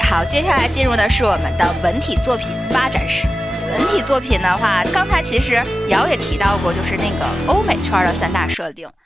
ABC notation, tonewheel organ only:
X:1
M:4/4
L:1/8
Q:1/4=112
K:E
V:1 name="Tonewheel organ"
[EGBe]8 | [EAce]8- | [EAce]8 | [EGBe]8 |]